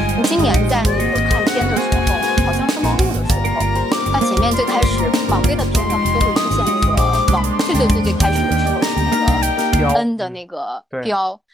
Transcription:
Already playing: fingered electric bass G1, string section F3 D#4 F4 C5, fm electric piano G3 G#3 F4 G4 D5 D#5, flute G#5
0.07 clean electric guitar G#3 D#4 G4, closed hi-hat
0.23 muted clean electric guitar stroke, snare
0.38 fingered electric bass G1, fm electric piano G#3 F4 G4 D#5, muted clean electric guitar stroke, closed hi-hat
0.54 fingered electric bass A#1, clean electric guitar G#3 D#4 G4, kick, closed hi-hat
0.69 fingered electric bass A1, muted clean electric guitar stroke, snare, closed hi-hat
0.84 fingered electric bass G#1, string section G#3 C4 F#4, fm electric piano A#3 F#4 G#4 C5, flute D#5, muted clean electric guitar stroke, kick, closed hi-hat
1.00 clean electric guitar A#3 C4 F#4, closed hi-hat
1.15 fingered electric bass G#1, clean electric guitar A#3 C4 F#4, closed hi-hat
1.30 fm electric piano A#3 F#4 G#4 C5, muted clean electric guitar stroke, kick, closed hi-hat
1.46 flute F#5, muted clean electric guitar stroke, snare
1.61 fingered electric bass F#1, muted clean electric guitar stroke, closed hi-hat
1.76 fm electric piano A#3 F#4 G#4 C5, clean electric guitar A#3 C4 F#4, flute G#5, closed hi-hat
1.92 fingered electric bass F1, clean electric guitar A#3 C4 F#4, kick, closed hi-hat
2.07 muted clean electric guitar stroke, kick, closed hi-hat
2.21 fm electric piano A#3 F#4 G#4 B4, muted clean electric guitar stroke, snare, closed hi-hat
2.29 fm electric piano C5
2.37 fingered electric bass F#1, clean electric guitar A#3 C4 F#4, kick, closed hi-hat
2.52 clean electric guitar A#3 C4 F#4, closed hi-hat
2.68 muted clean electric guitar stroke, snare
2.83 fingered electric bass A#1, fm electric piano A#3 F#4 G#4 C5, clean electric guitar A#3 C4 F#4, snare, closed hi-hat
2.98 fingered electric bass A1, clean electric guitar A#3 C4 F#4, kick, open hi-hat
3.14 fingered electric bass G#1, muted clean electric guitar stroke, closed hi-hat
3.24 flute A5
3.29 fingered electric bass G1, string section G3 F4 A#4, fm electric piano A#3 F4 G4 D5, flute A#5, muted clean electric guitar stroke, kick, closed hi-hat
3.44 clean electric guitar A#3 F4 A#4, closed hi-hat
3.60 fingered electric bass G1, clean electric guitar A#3 F4 G4, closed hi-hat
3.75 fm electric piano A#3 F4 G4 C5, muted clean electric guitar stroke, closed hi-hat
3.91 flute D6, muted clean electric guitar stroke, snare
4.06 fingered electric bass G1, muted clean electric guitar stroke, closed hi-hat
4.21 fm electric piano A#3 F4 G4 C5, clean electric guitar A#3 F4 G4, closed hi-hat
4.36 fingered electric bass F1, clean electric guitar A#3 F4 G4, kick, closed hi-hat
4.51 flute C6, muted clean electric guitar stroke, closed hi-hat
4.67 fm electric piano A3 F4 G4 D5, muted clean electric guitar stroke, snare, closed hi-hat
4.73 fm electric piano A#3
4.82 fingered electric bass G1, clean electric guitar A#3 F4 G4, kick, closed hi-hat
4.98 clean electric guitar A#3 F4 G4, flute A#5, closed hi-hat
5.13 muted clean electric guitar stroke, snare
5.28 fingered electric bass G1, fm electric piano A#3 F4 G4 D5, muted clean electric guitar stroke, closed hi-hat
5.44 fingered electric bass G1, clean electric guitar A#3 F4 G4, kick, closed hi-hat
5.59 fingered electric bass F#1, muted clean electric guitar stroke, snare, closed hi-hat
5.74 fingered electric bass F1, string section F3 G#3 D#4 G4, fm electric piano G#3 F4 G4 D#5, flute C6, muted clean electric guitar stroke, kick, closed hi-hat
5.90 clean electric guitar G#3 D#4 G4, closed hi-hat
6.05 fingered electric bass F1, clean electric guitar G#3 D#4 G4, closed hi-hat
6.20 fm electric piano G#3 F4 G4 D#5, muted clean electric guitar stroke, kick, closed hi-hat
6.36 flute D#6, muted clean electric guitar stroke, snare
6.51 fingered electric bass G#1, muted clean electric guitar stroke, closed hi-hat
6.66 fm electric piano G#3 F4 G4 D#5, clean electric guitar G#3 D#4 G4, closed hi-hat
6.82 fingered electric bass G1, clean electric guitar G#3 D#4 G4, kick, closed hi-hat
6.97 fingered electric bass A#1, fm electric piano G#3 D4 G4 C5, string section G#3 A#3 D4, flute D6, kick, closed hi-hat
7.12 fm electric piano G#3 D4 G4 C5, muted clean electric guitar stroke, snare, closed hi-hat
7.28 fingered electric bass C2, clean electric guitar G#3 D4 G4, kick, closed hi-hat
7.37 flute B5
7.43 clean electric guitar G#3 D4 G4, flute C6, closed hi-hat
7.59 muted clean electric guitar stroke, snare
7.74 fingered electric bass D2, fm electric piano G#3 D4 G4 D5, clean electric guitar G#3 D4 G4, snare, closed hi-hat
7.90 fingered electric bass F2, clean electric guitar G#3 D4 G4, kick, closed hi-hat
8.04 fingered electric bass E2, muted clean electric guitar stroke, snare, closed hi-hat
8.19 fingered electric bass D#2, fm electric piano A#3 D#4 G4 D5, string section A#3 D#4 G4, flute G5, muted clean electric guitar stroke, kick, closed hi-hat
8.35 clean electric guitar A#3 D4 A#4, closed hi-hat
8.50 fingered electric bass D#2, clean electric guitar A#3 D4 G4, closed hi-hat
8.65 fm electric piano A#3 D#4 G4 D5, muted clean electric guitar stroke, closed hi-hat
8.81 flute A#5, muted clean electric guitar stroke, snare
8.96 fingered electric bass D2, muted clean electric guitar stroke, closed hi-hat
9.11 fm electric piano A#3 D#4 G4 F5, clean electric guitar A#3 D4 G4, closed hi-hat
9.27 fingered electric bass C2, clean electric guitar A#3 D4 G4, kick, closed hi-hat
9.42 flute G5, muted clean electric guitar stroke, closed hi-hat
9.57 fm electric piano A#3 D#4 G4 A#4, muted clean electric guitar stroke, snare, closed hi-hat
9.73 fingered electric bass D2, clean electric guitar A#3 D4 G4, kick, closed hi-hat
9.88 clean electric guitar A#3 D4 G4, closed hi-hat

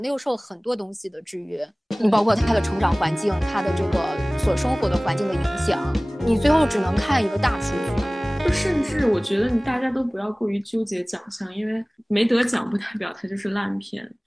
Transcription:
1.91 snare
2.16 snare
2.30 mid tom
2.39 fingered electric bass D#2, grand piano D#3 C#4 F4 F#4 G#4, tenor saxophone A#3, tonewheel organ G#4 F5 G#5 A#5, kick, closed hi-hat
2.56 closed hi-hat
2.66 open hi-hat
2.80 fingered electric bass D#2, tenor saxophone C#4, closed hi-hat
2.92 tenor saxophone D#4, kick, snare
3.05 fingered electric bass D#3, closed hi-hat
3.18 open hi-hat
3.31 fingered electric bass D#2, tenor saxophone D#4, closed hi-hat
3.41 tenor saxophone C#4, kick, closed hi-hat
3.57 closed hi-hat
3.66 fingered electric bass F2, grand piano D#3 C#4 F4 F#4 G#4, open hi-hat
3.81 tenor saxophone G#3, closed hi-hat
3.93 tenor saxophone C#4, kick, snare
4.07 closed hi-hat
4.18 fingered electric bass C2, open hi-hat
4.31 tenor saxophone D#4, closed hi-hat
4.42 fingered electric bass C#2, grand piano C#3 C4 D#4 F4, tonewheel organ C5 D#5, kick, closed hi-hat
4.58 closed hi-hat
4.68 open hi-hat
4.81 fingered electric bass C#2, tenor saxophone C4, closed hi-hat
4.94 kick, snare
5.07 fingered electric bass C#3, closed hi-hat
5.19 open hi-hat
5.33 fingered electric bass C#2, tenor saxophone C#4, closed hi-hat
5.44 tenor saxophone F4, kick, closed hi-hat
5.59 fingered electric bass D#2, closed hi-hat
5.69 grand piano C#3 C4 D#4 F4, open hi-hat
5.84 fingered electric bass C#2, closed hi-hat
5.95 kick, snare
6.08 closed hi-hat
6.19 fingered electric bass F#1, grand piano F#3 F4 G#4 A#4, tonewheel organ G#4 G#5 A#5, open hi-hat
6.33 closed hi-hat
6.45 tenor saxophone A#3, kick, closed hi-hat
6.60 closed hi-hat
6.71 open hi-hat
6.85 fingered electric bass F2, tenor saxophone C#4, closed hi-hat
6.97 tenor saxophone D#4, kick, snare
7.10 fingered electric bass F#2, closed hi-hat
7.22 open hi-hat
7.36 fingered electric bass G#2, tenor saxophone D#4, closed hi-hat
7.47 tenor saxophone C#4, kick, closed hi-hat
7.61 fingered electric bass G#1, closed hi-hat
7.71 grand piano F#3 F4 G#4 A#4, open hi-hat
7.87 fingered electric bass A#1, tenor saxophone G#3, closed hi-hat
7.98 tenor saxophone C#4, kick, snare
8.12 closed hi-hat
8.23 fingered electric bass G1, open hi-hat
8.36 tenor saxophone D#4, closed hi-hat
8.48 fingered electric bass G#1, grand piano G#3 F#4 A#4 C5, tonewheel organ C#5, kick, closed hi-hat
8.55 grand piano C#5
8.63 closed hi-hat
8.74 open hi-hat
8.88 fingered electric bass G#1, tenor saxophone C4, closed hi-hat
8.99 tenor saxophone C#4, muted fingered electric bass stroke, kick, snare
9.13 fingered electric bass G#2, closed hi-hat
9.24 tenor saxophone C#4, open hi-hat
9.39 fingered electric bass G#1, closed hi-hat
9.49 kick, closed hi-hat
9.64 fingered electric bass A#1, closed hi-hat
9.72 grand piano G#3 F#4 A#4 C#5, open hi-hat
9.89 fingered electric bass A#1, closed hi-hat
10.00 kick, snare
10.24 fingered electric bass G1, mid tom
10.39 floor tom

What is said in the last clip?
那又受很多东西的制约，你包括他的成长环境，他的这个所生活的环境的影响，你最后只能看一个大数据。就甚至我觉得你大家都不要过于纠结奖项，因为没得奖不代表它就是烂片。